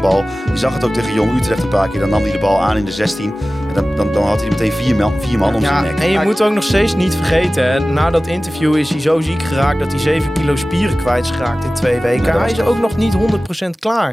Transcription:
Already playing: B1 F#3 C#4 E4 A4
0.11 C#4 F#4, snare, closed hi-hat
0.31 E4, closed hi-hat
0.45 A1 A3 B3 F#4, kick, closed hi-hat
0.51 C#4 B4
0.68 C#4, closed hi-hat
0.83 A3 A4, closed hi-hat
1.04 C#4, snare, closed hi-hat
1.20 A1 F#4, closed hi-hat
1.41 B4, kick, closed hi-hat
1.58 B1 C#4 B4, snare, closed hi-hat
1.77 F#4, closed hi-hat
1.93 A1 B4 C#5, closed hi-hat
2.15 C#4, kick, closed hi-hat
2.31 A3, closed hi-hat
2.49 C#4, closed hi-hat
2.67 F#4, kick, closed hi-hat
2.87 B4, closed hi-hat
3.04 C#4 G#4, snare, closed hi-hat
3.24 F#4, closed hi-hat
3.41 C#2 A4 B4, closed hi-hat
3.60 C#4, closed hi-hat
3.76 D2 D3 A3 D4 F#4 C#5, kick, closed hi-hat
3.81 C#5
3.97 C#4, snare, closed hi-hat
4.13 F#4, closed hi-hat
4.34 A4, kick, closed hi-hat
4.49 A1 C#4, snare, closed hi-hat
4.71 F#4
4.85 D2 A4, closed hi-hat
5.07 C#4, kick, closed hi-hat
5.23 C#2 F#4, closed hi-hat
5.44 C#4
5.60 D2 A3 D4 F#4 C#5, closed hi-hat
5.80 A4, closed hi-hat
5.97 C#4, snare, closed hi-hat
6.17 F#4, closed hi-hat
6.34 G#4, closed hi-hat
6.54 C#4, closed hi-hat
6.69 E2 E3 B3 D4 E4, kick, closed hi-hat
6.73 B4
6.91 B3, snare, closed hi-hat
7.06 E2 D4, closed hi-hat
7.27 G#4, kick, closed hi-hat
7.42 F#2 B3, snare, closed hi-hat
7.63 D4
7.79 E2 G#4, closed hi-hat
8.00 B3, kick, closed hi-hat
8.16 E3, closed hi-hat
8.38 B3
8.54 D4, closed hi-hat
8.73 G#4, closed hi-hat
8.90 B3, snare, closed hi-hat
9.10 D4, closed hi-hat
9.26 E2 A4, closed hi-hat
9.46 B3, closed hi-hat
9.60 F#1 F#3 C#4 E4, kick, closed hi-hat
9.64 A4
9.83 C#4, snare, closed hi-hat
9.99 E4, closed hi-hat
10.19 A4, kick, closed hi-hat
10.36 C#2 C#4, snare, closed hi-hat
10.56 E4
10.72 F#1 A4, closed hi-hat
10.92 C#4, kick, closed hi-hat
11.08 E1 F#3 E4, closed hi-hat
11.29 C#4
11.45 F#1 E4, closed hi-hat
11.65 A4, closed hi-hat
11.81 C#4 F#4, snare, closed hi-hat
12.00 E4, closed hi-hat
12.15 E1 G#3 D4 E4, kick, closed hi-hat
12.19 E3 B4
12.38 B3, closed hi-hat
12.54 E3 G#4, closed hi-hat
12.75 B3, snare, closed hi-hat
12.90 E1 D4 G#4, closed hi-hat
13.11 G#4, kick, closed hi-hat
13.26 F#1 B3, snare, closed hi-hat

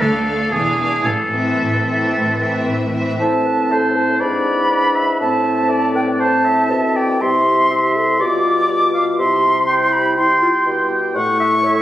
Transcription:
0.00 D2 A3 D4 A4 F5
0.26 A3 D4 F5
0.52 E1 E2 E3 D4 G#4 F5
0.78 E3 D4 F5
1.06 A1 A2 A4
1.32 E3 C4 E5
1.59 A2
1.86 E3 C4 E5
2.13 A2
2.39 E3 C4 E5
2.67 A2
2.93 E3 C4 E5
3.20 A2 C4 E4 C5 E5 A5
3.45 B4
3.71 A4 C5
3.96 C5 A5
4.20 G#2 D4 B4 D5 B5
4.70 B4 D5
4.96 E5
5.20 A2 C4 C5 E5 A5
5.69 A4 D5
5.95 B4 G5
6.19 C5 A5
6.45 E5
6.70 B2 A4 E5
6.96 D5 G5
7.21 C3 G3 E4 G4 E5 C6
7.71 G4 E5
7.96 A4 C6
8.20 B2 F4 G4 D5 D6
8.45 F4
8.68 G4 D5
8.94 F5
9.18 C3 E4 G4 E5 C6
9.67 E4 G5
9.92 B5
10.16 E4 G5 C6
10.42 F4
10.66 B2 G4
11.15 A2 A3 E4 A4 F#5 C#6
11.40 E5
11.64 C#5 E5

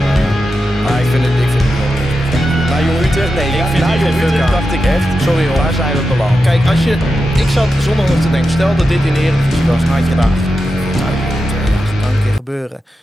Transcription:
Already playing: C#1 C#2
0.00 G#4
0.15 G#1 G#2 G#4, kick, ride
0.52 ride
0.87 B1 B2, snare, ride
1.25 ride
1.60 C#1 C#2, kick, crash
1.97 ride
2.32 E1 E2, snare, ride
2.36 F#5
2.68 E5, ride
3.03 C#1 C#2 F#5, kick, ride
3.40 G#5, ride
3.75 E1 E2 G#5, snare, ride
4.12 ride
4.48 G1 G2, kick, ride
4.84 F#1 F#2, kick, ride
5.19 C#1 C#2, snare, ride
5.55 F#1 F#2, kick, ride
5.95 snare
6.10 B1 B2
6.29 B1 B2, high tom
6.47 high tom
6.64 E1 E2, mid tom
6.99 C#1 C#2, floor tom
7.18 floor tom
7.35 C#1 C#2, kick, crash
7.71 ride
8.07 E1 E2, snare, ride
8.44 ride
8.79 C#1 C#2, kick, ride
9.16 ride
9.51 E1 E2, snare, ride
9.86 ride
10.22 F#1 F#2, kick, ride
10.58 ride
10.94 C#1 C#2, snare, ride
11.30 ride
11.67 G#1 G#2, kick, ride
12.03 ride

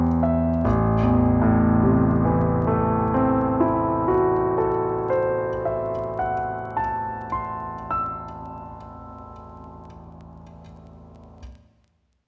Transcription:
Already playing: A1 E2 G4 C5 E5 E6 G6 A6 C7
0.23 E5
0.64 A1
1.03 E2
1.42 A2
1.83 C3
2.25 E3
2.67 A3
3.14 C4
3.60 E4
4.08 F#4
4.58 A4
5.10 C5
5.65 E5
6.19 F#5
6.77 A5
7.32 C6
7.91 E6

